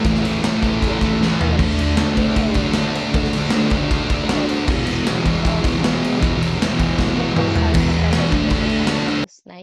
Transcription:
<<
  \new Staff \with { instrumentName = "Distorted electric guitar" } { \clef bass \time 4/4 \key d \lydian \tempo 4 = 156 <a, e a>8 <e a>8 <a, e a>8 <e a>4 <e a>8 <a, e a>4 | <d a d'>8 <a d'>8 <d a d'>8 <a d'>4 <a d'>8 <d a d'>4 | <d a d'>8 <a d'>8 <d a d'>8 <a d'>4 <a d'>8 <d a d'>4 | <e, b, e>8 <b, e>8 <e, b, e>8 <b, e>4 <b, e>8 <e, b, e>4 |
<e, b, e>8 <b, e>8 <e, b, e>8 <b, e>4 <b, e>8 <e, b, e>4 | <e, b, e>8 <b, e>8 <e, b, e>8 <d a d'>8 <d a d'>4 <d a d'>8 <a d'>8 | }
  \new DrumStaff \with { instrumentName = "Drums" } \drummode { \time 4/4 <bd cymr>16 sn16 cymr8 <cymr sn>8 <bd cymr>8 <bd cymr>8 <bd cymr>8 sn8 tomfh8 | <cymc bd>16 sn16 cymr8 <cymr sn>8 <bd cymr>8 <bd cymr>8 <bd cymr>8 <cymr sn>8 cymr8 | <bd cymr>16 sn16 cymr8 <cymr sn>8 <bd cymr>8 <bd cymr>8 <bd cymr>8 <cymr sn>8 cymr8 | <cymc bd>8 cymr8 <cymr sn>8 <bd cymr>8 <bd cymr>8 <bd cymr>8 <cymr sn>8 cymr8 |
<bd cymr>8 cymr8 <cymr sn>8 <bd cymr>8 <bd sn>4 toml8 tomfh8 | <cymc bd>8 cymc8 <cymc sn>8 <cymc bd>8 <cymc bd>8 cymc8 <cymc sn>8 cymc8 | }
>>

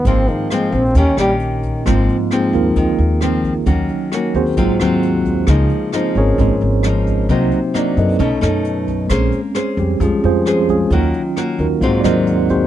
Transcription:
<<
  \new Staff \with { instrumentName = "Tine electric piano" } { \time 4/4 \key aes \major \tempo 4 = 133 << { <c' aes' bes' f''>8 <c' aes' bes' f''>4. <des' g' bes' ees''>2 | <f bes c'>4 <aes ees' f' aes'>8 <ees' bes'>4. r4 | <ges des' ees'>4 <bes ees' ges' bes'>8 <c' ges' aes' c''>4. r4 | <aes ees' f' aes'>4 <c' c''>8 <des' aes' bes' des''>4. r4 |
<c' ees' ges' c''>4 <d' d''>8 <ees' a' ces'' ees''>4. r4 | r4. <g g'>8 <aes des' f' aes'>8 <c' f' aes' c''>4 <aes des' f' aes'>8 | r4. <bes ees' ges' bes'>8 <c' ges' aes' c''>8 <ees' bes' c'' d'' ees''>4 <c' ges' aes' c''>8 | } \\ { r1 | <bes c' f'>4. <bes c' f'>8 r2 | <ges des'>4. r8 <ges bes c' f'>2 | r4. <f bes ees'>8 r2 |
<ges bes ees'>2 <a cis' dis'>4. r8 | <aes c' des'>8 r4. <aes c' des'>8 r4. | <ges des' f'>4. r8 <ges bes c' f'>4. r8 | } >> }
  \new Staff \with { instrumentName = "Nylon-string guitar" } { \time 4/4 \key aes \major << { <f bes c'>4 <f bes c'>8 r8 <bes des' g'>8 <bes des' g'>4. | <f bes c'>8 r8 <f bes c'>4. r8 <f bes c'>8 r8 | <bes des' ges'>4 <bes des' ges'>8 r8 <ges c' f'>8 <ges c' f'>4. | <f bes ees'>4 <f bes ees'>4. r8 <f bes ees'>4 |
<ges bes ees'>8 r8 <ges bes ees'>4 <a cis' dis'>8 <a cis' dis'>4. | <des' aes' c''>8 r8 <des' aes' c''>2 <des' aes' c''>8 r8 | <bes des' ges'>8 r8 <bes des' ges'>8 r8 <ges c' f'>8 <ges c' f'>4. | } \\ { aes,2 ees2 | aes,2 ees2 | ees2 aes,2 | des2 aes,2 |
c2 b,2 | bes2 f2 | ees2 aes,2 | } >> }
  \new Staff \with { instrumentName = "Trombone" } { \time 4/4 \key aes \major c'8 ees8 aes8 c'8 des'8 g8 r4 | r1 | r1 | r1 |
r1 | r1 | r1 | }
  \new Staff \with { instrumentName = "Upright bass" } { \clef bass \time 4/4 \key aes \major aes,,8 r4 bes,,8 ees,16 r16 bes,,4. | aes,,8 r4 ees,8 ees,16 r16 ees,4. | ees,8 r4 ees,8 aes,,16 r16 ees,4. | des,8 r4 aes,,8 aes,,16 r16 aes,,4. |
c,8 r4 ges,8 b,,16 r16 fis,4. | bes,,8 r4 f,8 f,16 r16 f,4. | ees,8 r4 ees,8 aes,,16 r16 ees,4. | }
  \new DrumStaff \with { instrumentName = "Drums" } \drummode { \time 4/4 <hh bd>8 hh8 <hh ss>8 <hh bd>8 <hh bd>8 <hh ss>8 hh8 <hh bd>8 | <hh bd ss>8 hh8 <hh ss>8 <hh bd>8 <hh bd>8 hh8 <hh ss>8 <hh bd>8 | <hh bd>8 hh8 <hh ss>8 <hh bd>8 <hh bd>8 <hh ss>8 hh8 <hh bd>8 | <hh bd ss>8 hh8 <hh ss>8 <hh bd>8 <hh bd>8 hh8 <hh ss>8 <hh bd>8 |
<hh bd>8 hh8 <hh ss>8 <hh bd>8 <hh bd>8 <hh ss>8 hh8 <hh bd>8 | <hh bd ss>8 hh8 <hh ss>8 <hh bd>8 <hh bd>8 hh8 <hh ss>8 <hh bd>8 | <hh bd>8 hh8 <hh ss>8 <hh bd>8 <hh bd>8 <hh ss>8 hh8 <hh bd>8 | }
>>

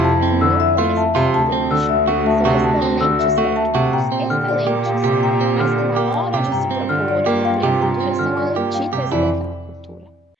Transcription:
<<
  \new Staff \with { instrumentName = "Celesta" } { \time 7/8 \key f \major \tempo 4 = 162 a''8 r8 e'''8 r4 e''8 r8 | a''8 r8 e'''8 r4 e''8 r8 | a''8 r8 e'''8 r4 e''8 r8 | bes''8 r8 f'''8 r4 f''8 r8 |
bes''8 r8 f'''8 r4 f''8 r8 | bes''8 r8 f'''8 r4 f''8 r8 | bes''8 r8 f'''8 r4 f''8 r8 | a''8 r2. | }
  \new Staff \with { instrumentName = "Marimba" } { \time 7/8 \key f \major a''8 r4 e''8 r8 a''8 r8 | a''8 r4 e''8 r8 a''8 r8 | a''8 r4 e''8 r8 a''8 r8 | g''8 r4 d''8 r8 g''8 r8 |
g''8 r4 d''8 r8 g''8 r8 | g''8 r4 d''8 r8 g''8 r8 | g''8 r4 d''8 r8 g''8 r8 | d''8 r2. | }
  \new Staff \with { instrumentName = "Clean electric guitar" } { \time 7/8 \key f \major r8 c'8 r4 f'8 r8 f'8 | r8 c'8 r4 fis'8 r8 fis'8 | r8 c'8 r4 fis'8 r8 fis'8 | r8 c'8 r4 g'8 r8 g'8 |
r8 c'8 r4 g'8 r8 g'8 | r8 c'8 r4 g'8 r8 g'8 | r8 c'8 r4 g'8 r8 g'8 | e'8 r2. | }
  \new Staff \with { instrumentName = "Clarinet" } { \time 7/8 \key f \major e'2. r8 | fis'2.~ fis'8~ | fis'2. r8 | g'2.~ g'8~ |
g'2. r8 | f'2.~ f'8~ | f'2. r8 | r2. r8 | }
  \new Staff \with { instrumentName = "Grand piano" } { \clef bass \time 7/8 \key f \major r4 d8 r8 a8 r8 c8 | r4 d8 r8 a8 r8 c8 | r4 d8 r8 a8 r8 c8 | r4 d8 r8 bes8 r8 c8 |
r4 d8 r8 bes8 r8 c8 | r4 d8 r8 bes8 r8 c8 | r4 d8 r8 bes8 r8 c8 | e8 r2. | }
  \new Staff \with { instrumentName = "Cello" } { \clef bass \time 7/8 \key f \major f,2.~ f,8 | d,2.~ d,8~ | d,2.~ d,8 | bes,2.~ bes,8~ |
bes,2.~ bes,8 | g,2.~ g,8~ | g,2.~ g,8 | f,8 r2. | }
>>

